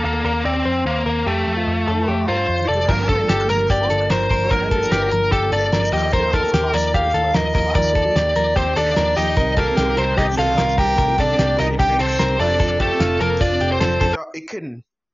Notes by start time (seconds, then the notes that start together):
Already playing: A4
0.04 D#2 A#3
0.24 D#2 A#3 A#4
0.45 D#2 C4 D5
0.65 F2 C5
0.85 D#2 A#3
1.06 D#2 A#4
1.26 F2 A3 G4
1.47 F2
1.57 F4
1.67 F2
1.87 F2 A4
2.08 F2 G4
2.28 G2 F4 C5
2.49 F2
2.68 F1 A4 D5
2.88 G1 G2 D3 F3 A#3 D4 G4 A#4, kick, crash
3.09 A4, kick, closed hi-hat
3.19 F3 A#3 D4 G4
3.29 G1 G4 A4, snare, closed hi-hat
3.49 G1 F3 A#3 D4 G4 A#4, closed hi-hat
3.70 G1 G4 D5, kick, closed hi-hat
3.80 F3 A#3 D4 G4
3.90 G1 A4, closed hi-hat
4.10 G1 F3 A#3 D4 G4 A#4 C5, snare, closed hi-hat
4.30 G1 F3 A#3 D4 G4 A#4, kick, open hi-hat
4.51 G1 G2 D3 F3 A#3 D4 G4 A#4, kick, closed hi-hat
4.71 A4, kick, closed hi-hat
4.81 F3 A#3 D4 G4
4.92 G1 G4 A#4, snare, closed hi-hat
5.11 G1 F3 A#3 D4 G4 A#4, closed hi-hat
5.32 G1 G4 A4, kick, closed hi-hat
5.41 F3 A#3 D4 G4
5.52 G1 A4 D5, closed hi-hat
5.72 G1 F3 A#3 D4 G4 A#4, snare, closed hi-hat
5.92 D#2 F3 A#3 D#4 G4 D#5, open hi-hat
6.12 D#3 F3 A#3 D#4 G4 A#4 C5, kick, closed hi-hat
6.33 A4 A#4, kick, closed hi-hat
6.43 A#3 D#4 G4
6.53 D#2 G4, snare, closed hi-hat
6.73 D#2 F3 A#3 D#4 G4 A#4 D5, closed hi-hat
6.94 D#2 G4 F5, kick, closed hi-hat
7.03 A#3 D#4 G4
7.14 D#2 A4, closed hi-hat
7.34 D#2 F3 A#3 D#4 G4 A#4 D#5, snare, closed hi-hat
7.55 D#2 F3 A#3 D#4 G4 A#4, kick, open hi-hat
7.75 D#2 D#3 F3 A#3 D#4 G4 A#4 D5, kick, closed hi-hat
7.95 A4, kick, closed hi-hat
8.05 A#3 D#4 G4
8.16 D#2 G4 D5, snare, closed hi-hat
8.35 D#2 F3 A#3 D#4 G4 A#4, closed hi-hat
8.56 D#2 C4 G4 C5, kick, closed hi-hat
8.66 A#3 D#4 G4
8.76 D#2 D4 A4 D5, closed hi-hat
8.96 D#2 F3 A#3 D#4 G4 A#4, snare, closed hi-hat
9.16 D#2 F3 A#3 D#4 G4 D#5, open hi-hat
9.37 C2 C3 D#3 G3 C4 D#4 G4 A#4, kick, closed hi-hat
9.57 A#3 A4 A#4, kick, closed hi-hat
9.67 C4 D#4 G4
9.77 C2 G4, snare, closed hi-hat
9.97 C2 G3 C4 D#4 G4 A#4 C5, closed hi-hat
10.17 C2 D#4 G4 D#5, kick, snare, closed hi-hat
10.28 C4 D#4 G4
10.37 C2 F4 A4 F5, closed hi-hat
10.58 C2 G3 C4 D#4 G4 A#4, snare, closed hi-hat
10.78 C2 G3 C4 D#4 G4 A#4 G5, kick, open hi-hat
10.98 C2 C3 G3 C4 D#4 G4 A#4, kick, closed hi-hat
11.18 D4 A4 D5, kick, closed hi-hat
11.28 C4 G4
11.39 C2 G4, snare, closed hi-hat
11.59 C2 G3 C4 D#4 G4 A#4 D#5, closed hi-hat
11.79 C2 G4 G5, kick, snare, closed hi-hat
11.89 C4 D#4 G4
11.99 C2 C4 A4 C5, closed hi-hat
12.19 C2 G3 C4 D#4 G4 A#4, snare, closed hi-hat
12.39 F1 F3 C4 D4 F4 A4 D5, open hi-hat
12.60 F3 C4 F4 A4, kick, closed hi-hat
12.80 A3 G4 A4, kick, closed hi-hat
12.90 C4 F4 A4
13.00 F1 F4, snare, closed hi-hat
13.20 F1 F3 A#3 C4 F4 A4 A#4, closed hi-hat
13.41 F1 D4 F4 D5, kick, closed hi-hat
13.50 C4 F4 A4
13.60 F1 G4, closed hi-hat
13.72 C4 C5
13.80 F1 F3 C4 F4 A4 C5, snare, closed hi-hat
14.00 F1 F3 C4 F4 A4, kick, open hi-hat
14.12 A#3